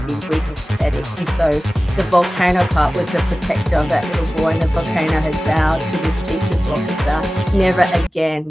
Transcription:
Already playing: acid bass C#3
0.08 acid bass G#2, closed hi-hat, open hi-hat
0.21 acid bass F#3, closed hi-hat
0.32 acid bass F#3, kick, snare, clap, closed hi-hat
0.45 acid bass B2, closed hi-hat
0.56 acid bass F#1, snare, closed hi-hat, open hi-hat
0.69 acid bass G#2, snare, closed hi-hat
0.80 acid bass F#2, kick, snare, closed hi-hat
0.92 acid bass C#3, snare, closed hi-hat
1.03 acid bass G#2, snare, closed hi-hat, open hi-hat
1.16 acid bass F#3, snare, closed hi-hat
1.27 acid bass F#3, kick, snare, clap, closed hi-hat
1.41 acid bass B2
1.51 acid bass F#1, snare, closed hi-hat, open hi-hat
1.64 acid bass G#2, closed hi-hat
1.75 acid bass F#2, kick, snare, closed hi-hat
1.88 acid bass C#3, kick, snare, closed hi-hat
1.99 acid bass G#2, snare, clap, closed hi-hat, open hi-hat
2.12 acid bass F#3, snare, closed hi-hat
2.23 acid bass F#3, snare, clap, closed hi-hat
2.36 acid bass B2, clap, closed hi-hat
2.47 acid bass F#1, closed hi-hat, open hi-hat
2.59 acid bass G#2, snare, clap, closed hi-hat
2.71 acid bass F#2, string section F#3 C#4 A4, ambient pad F#4, kick, closed hi-hat, crash, shaker
2.83 acid bass C#3, closed hi-hat, shaker
2.94 acid bass G#2, synth stab A3 F#4 C#5, ambient pad C#5, cross-stick, closed hi-hat, open hi-hat, shaker
3.07 acid bass F#3, snare, closed hi-hat, shaker
3.18 acid bass F#3, kick, snare, clap, closed hi-hat, shaker
3.30 acid bass B2, cross-stick, snare, closed hi-hat, shaker
3.35 ambient pad A5
3.42 acid bass F#1, snare, closed hi-hat, open hi-hat, shaker
3.55 acid bass G#2, snare, closed hi-hat, shaker
3.65 acid bass F#2, kick, cross-stick, closed hi-hat, shaker
3.79 acid bass C#3, closed hi-hat, shaker
3.89 acid bass G#2, closed hi-hat, open hi-hat, shaker
4.03 acid bass F#3, cross-stick, snare, closed hi-hat, shaker
4.13 acid bass F#3, kick, snare, clap, closed hi-hat, shaker
4.26 acid bass B2, closed hi-hat, shaker
4.37 acid bass F#1, synth stab A3 F#4 B4, cross-stick, snare, open hi-hat, shaker
4.50 acid bass G#2, closed hi-hat, shaker
4.61 acid bass F#2, kick, closed hi-hat, shaker
4.74 acid bass C#3, cross-stick, closed hi-hat, shaker
4.85 acid bass G#2, synth stab A3 F#4 E5, closed hi-hat, open hi-hat, shaker
4.98 acid bass F#3, snare, closed hi-hat, shaker
5.08 acid bass F#3, kick, cross-stick, snare, clap, closed hi-hat, shaker
5.22 acid bass B2, closed hi-hat, shaker
5.32 acid bass F#1, snare, closed hi-hat, open hi-hat, shaker
5.45 acid bass G#2, cross-stick, snare, closed hi-hat, shaker
5.56 acid bass F#2, kick, closed hi-hat, shaker
5.69 acid bass C#3, closed hi-hat, shaker
5.80 acid bass G#2, cross-stick, closed hi-hat, open hi-hat, shaker
5.93 acid bass F#3, snare, closed hi-hat, shaker
6.04 acid bass F#3, kick, snare, clap, closed hi-hat, shaker
6.17 acid bass B2, cross-stick, closed hi-hat, shaker
6.28 acid bass F#1, snare, closed hi-hat, open hi-hat, shaker
6.41 acid bass G#2, snare, closed hi-hat, shaker
6.52 acid bass F#2, string section C#5, kick, cross-stick, closed hi-hat, shaker
6.65 acid bass C#3, closed hi-hat, shaker
6.75 acid bass G#2, synth stab A3 F#4 C#5, closed hi-hat, open hi-hat, shaker
6.88 acid bass F#3, cross-stick, snare, closed hi-hat, shaker
6.99 acid bass F#3, kick, snare, clap, closed hi-hat, shaker
7.12 acid bass B2, snare, closed hi-hat, shaker
7.23 acid bass F#1, cross-stick, snare, closed hi-hat, open hi-hat, shaker
7.36 acid bass G#2, snare, closed hi-hat, shaker
7.47 acid bass F#2, kick, closed hi-hat, shaker
7.60 acid bass C#3, cross-stick, closed hi-hat, shaker
7.71 acid bass G#2, closed hi-hat, open hi-hat, shaker
7.83 acid bass F#3, snare, closed hi-hat, shaker
7.94 acid bass F#3, kick, cross-stick, snare, clap, closed hi-hat, shaker

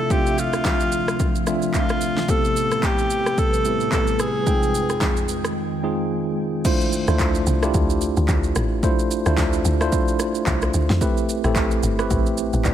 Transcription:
Already playing: ambient pad D2 C3 F3 E5, tine electric piano A3 C4 D4 E4 F4, alto saxophone A4
0.10 tine electric piano A3 C4 D4 F4 E5, alto saxophone G4, kick, shaker
0.26 shaker
0.38 alto saxophone F4, shaker
0.53 cross-stick, shaker
0.65 kick, snare, clap, shaker
0.80 shaker
0.92 shaker
1.08 cross-stick, shaker
1.20 kick, shaker
1.35 shaker
1.47 tine electric piano A3 C4 D4 F4 E5, cross-stick, shaker
1.62 shaker
1.74 alto saxophone F4, kick, clap, shaker
1.89 cross-stick, shaker
2.01 shaker
2.17 snare
2.28 ambient pad A2 C3 G3 B4, tine electric piano A3 B3 C4 E4 G4, alto saxophone A4, kick, shaker
2.45 shaker
2.56 shaker
2.71 cross-stick, shaker
2.83 alto saxophone G4, kick, clap, shaker
2.98 shaker
3.10 shaker
3.26 cross-stick, shaker
3.38 alto saxophone A4, kick, shaker
3.54 shaker
3.65 tine electric piano A3 B3 C4 E4 G4, shaker
3.80 shaker
3.92 alto saxophone A4, kick, clap, shaker
4.07 shaker
4.19 alto saxophone G#4, cross-stick, shaker
4.47 ambient pad F2 D#3 G#3 G5, tine electric piano G#3 C4 D#4 F4 G5, kick, shaker
4.63 shaker
4.75 shaker
4.89 cross-stick, shaker
5.01 kick, snare, clap, shaker
5.17 shaker
5.28 shaker
5.45 cross-stick, shaker
5.83 tine electric piano G#3 C4 D#4 F4 G#4
6.65 tine electric piano A3 D4 E4 F4 C5, kick, crash, shaker
6.81 shaker
6.93 shaker
7.08 log drum bass D2, tine electric piano A3 D4 E4 F4 C5, cross-stick, shaker
7.19 kick, clap, shaker
7.35 shaker
7.47 log drum bass C2, shaker
7.62 tine electric piano A3 D4 E4 F4 G4, cross-stick, shaker
7.74 log drum bass D2, kick, shaker
7.90 shaker
8.01 shaker
8.17 log drum bass D2, shaker
8.28 log drum bass D2, kick, clap, shaker
8.43 shaker
8.55 log drum bass A1, cross-stick, shaker
8.83 tine electric piano A3 D4 E4 F4 C5, kick, shaker
8.99 shaker
9.11 shaker
9.26 log drum bass D2, tine electric piano A3 D4 E4 F4 C5, cross-stick, shaker
9.37 kick, snare, clap, shaker
9.53 shaker
9.65 log drum bass D2, shaker
9.81 tine electric piano A3 D4 E4 F4 C5, cross-stick, shaker
9.92 kick, shaker
10.08 shaker
10.19 cross-stick, shaker
10.35 shaker
10.47 log drum bass C2, kick, clap, shaker
10.62 cross-stick, shaker
10.74 log drum bass D2, shaker
10.90 log drum bass F2, snare
11.01 tine electric piano A3 C4 E4 G4 B4, kick, shaker
11.17 shaker
11.29 shaker
11.44 log drum bass A1, tine electric piano A3 C4 E4 G4 A4, cross-stick, shaker
11.56 kick, clap, shaker
11.71 shaker
11.83 log drum bass G1, shaker
11.99 tine electric piano A3 C4 E4 G4 B4, cross-stick, shaker
12.10 log drum bass A1, kick, shaker
12.26 shaker
12.38 shaker
12.53 log drum bass A1, shaker
12.65 log drum bass A1, tine electric piano B4 D5, kick, clap, shaker

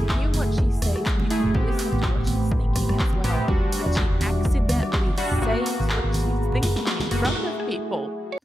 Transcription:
Already playing: synth keys A3 E4 G#4, analog synth pad A3 F#5 G#5 E6
0.00 fingered electric bass F#1
0.09 kick, clap
0.23 fingered electric bass F#1
0.34 open hi-hat, high conga
0.58 kick
0.82 fingered electric bass E1, cross-stick, open hi-hat, high conga
0.96 cross-stick
1.06 kick, clap
1.20 high conga
1.30 synth keys A3 E4 G#4, open hi-hat
1.43 fingered electric bass F#1, low conga
1.54 fingered electric bass A1, synth keys B3 C4 G4, analog synth pad G5 B5 C6, kick, high conga
1.78 clap, open hi-hat
1.92 fingered electric bass A1, high conga
2.03 kick, clap
2.17 fingered electric bass A1
2.27 open hi-hat, high conga
2.51 kick
2.76 kick, cross-stick, open hi-hat, high conga
2.89 fingered electric bass A2, cross-stick
2.99 kick, clap
3.13 high conga
3.24 fingered electric bass A1, synth keys B3 C4 G4, open hi-hat
3.38 low conga
3.48 fingered electric bass E1, synth keys G3 D4 F#4, analog synth pad G3 E5 F#5 D6, kick, high conga
3.72 open hi-hat
3.86 fingered electric bass E1, high conga
3.96 kick, clap
4.10 fingered electric bass E1
4.21 open hi-hat, high conga
4.45 kick
4.69 fingered electric bass D2, cross-stick, open hi-hat, high conga
4.83 cross-stick
4.93 kick, clap
5.07 high conga
5.17 synth keys G3 D4 F#4, open hi-hat
5.31 fingered electric bass E1, low conga
5.42 fingered electric bass G#1, synth keys A#3 B3 F#4, analog synth pad G#4 F#5 A#5 B5, high conga
5.65 clap, open hi-hat
5.80 fingered electric bass G#1, high conga
5.90 clap
6.04 fingered electric bass G#1
6.14 open hi-hat, high conga
6.52 low conga
6.62 fingered electric bass F#1, snare, open hi-hat, high conga
6.76 snare
6.86 snare, clap
7.00 snare, high conga
7.11 fingered electric bass F#1, synth keys A#3 B3 F#4, open hi-hat
7.25 snare, low conga
7.35 synth keys A3 E4 F#4 G#4, analog synth pad F#4 E5 G#5, synth pluck F#4
7.60 synth pluck G#4
8.32 synth pluck C#5

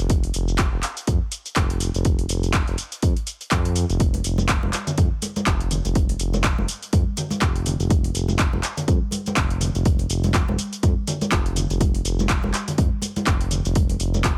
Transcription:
0.00 analog synth bass F1
0.10 kick, closed hi-hat, shaker
0.24 open hi-hat
0.34 analog synth bass F1, open hi-hat, shaker
0.48 shaker
0.58 kick, clap, closed hi-hat, shaker
0.73 analog synth bass F1
0.83 clap, open hi-hat, shaker
0.97 closed hi-hat, shaker
1.07 analog synth bass F2, kick, closed hi-hat, shaker
1.32 open hi-hat, shaker
1.46 closed hi-hat, shaker
1.56 analog synth bass F1, kick, clap, closed hi-hat, shaker
1.70 closed hi-hat
1.80 open hi-hat, shaker
1.94 analog synth bass F1, closed hi-hat, shaker
2.05 kick, closed hi-hat, shaker
2.19 open hi-hat
2.29 analog synth bass F1, open hi-hat, shaker
2.43 closed hi-hat, shaker
2.54 kick, clap, closed hi-hat, shaker
2.68 analog synth bass F1, closed hi-hat
2.78 open hi-hat, shaker
2.92 closed hi-hat, shaker
3.02 analog synth bass F2, kick, closed hi-hat, shaker
3.16 closed hi-hat
3.27 open hi-hat, shaker
3.41 closed hi-hat, shaker
3.51 analog synth bass F2, kick, clap, closed hi-hat, shaker
3.65 closed hi-hat
3.76 open hi-hat, shaker
3.90 analog synth bass F1, closed hi-hat, shaker
4.00 kick, closed hi-hat, high conga, shaker
4.14 open hi-hat, muted conga
4.24 analog synth bass F1, open hi-hat, shaker
4.38 muted conga, high conga, shaker
4.49 kick, clap, closed hi-hat, shaker
4.63 analog synth bass F1, muted conga, high conga
4.73 clap, open hi-hat, shaker
4.87 closed hi-hat, low conga, shaker
4.98 analog synth bass F2, kick, closed hi-hat, muted conga, high conga, shaker
5.22 open hi-hat, muted conga, high conga, shaker
5.36 closed hi-hat, high conga, shaker
5.47 analog synth bass F1, kick, clap, closed hi-hat, shaker
5.61 closed hi-hat
5.71 open hi-hat, low conga, shaker
5.85 analog synth bass F1, closed hi-hat, muted conga, shaker
5.95 kick, closed hi-hat, high conga, shaker
6.09 open hi-hat, muted conga
6.20 analog synth bass F1, open hi-hat, shaker
6.34 muted conga, high conga, shaker
6.44 kick, clap, closed hi-hat, shaker
6.58 analog synth bass F1, muted conga, high conga
6.68 open hi-hat, shaker
6.83 closed hi-hat, shaker
6.93 analog synth bass F2, kick, closed hi-hat, muted conga, high conga, shaker
7.17 open hi-hat, muted conga, low conga, shaker
7.31 closed hi-hat, high conga, shaker
7.41 analog synth bass F1, kick, clap, closed hi-hat, muted conga, high conga, shaker
7.56 closed hi-hat
7.66 open hi-hat, low conga, shaker
7.80 analog synth bass F1, closed hi-hat, muted conga, shaker
7.90 kick, closed hi-hat, high conga, shaker
8.04 open hi-hat, muted conga
8.14 analog synth bass F1, open hi-hat, shaker
8.28 muted conga, high conga, shaker
8.39 kick, clap, closed hi-hat, shaker
8.53 analog synth bass F1, muted conga, high conga
8.63 clap, open hi-hat, shaker
8.77 closed hi-hat, low conga, shaker
8.88 analog synth bass F2, kick, closed hi-hat, muted conga, high conga, shaker
9.11 open hi-hat, muted conga, high conga, shaker
9.26 closed hi-hat, high conga, shaker
9.37 analog synth bass F1, kick, clap, closed hi-hat, shaker
9.50 closed hi-hat
9.61 open hi-hat, low conga, shaker
9.75 analog synth bass F1, closed hi-hat, muted conga, shaker
9.85 kick, closed hi-hat, high conga, shaker
9.99 open hi-hat, muted conga
10.10 analog synth bass F1, open hi-hat, shaker
10.24 closed hi-hat, muted conga, high conga, shaker
10.34 kick, clap, closed hi-hat, shaker
10.48 analog synth bass F1, muted conga, high conga
10.59 open hi-hat, shaker
10.73 closed hi-hat, shaker
10.83 analog synth bass F2, kick, closed hi-hat, muted conga, high conga, shaker
11.07 open hi-hat, muted conga, low conga, shaker
11.21 closed hi-hat, high conga, shaker
11.31 analog synth bass F1, kick, clap, closed hi-hat, muted conga, high conga, shaker
11.46 closed hi-hat
11.56 open hi-hat, low conga, shaker
11.70 analog synth bass F1, closed hi-hat, muted conga, shaker
11.81 kick, closed hi-hat, high conga, shaker
11.95 open hi-hat, muted conga
12.05 analog synth bass F1, open hi-hat, shaker
12.19 muted conga, high conga, shaker
12.29 kick, clap, closed hi-hat, shaker
12.43 analog synth bass F1, muted conga, high conga
12.54 clap, open hi-hat, shaker
12.68 closed hi-hat, low conga, shaker
12.78 analog synth bass F2, kick, closed hi-hat, muted conga, high conga, shaker
13.02 open hi-hat, muted conga, high conga, shaker
13.16 closed hi-hat, high conga, shaker
13.27 analog synth bass F1, kick, clap, closed hi-hat, shaker
13.41 closed hi-hat
13.51 open hi-hat, low conga, shaker
13.65 analog synth bass F1, closed hi-hat, muted conga, shaker
13.75 kick, closed hi-hat, high conga, shaker
13.89 open hi-hat, muted conga
14.00 analog synth bass F1, open hi-hat, shaker
14.14 muted conga, high conga, shaker
14.24 kick, clap, closed hi-hat, shaker

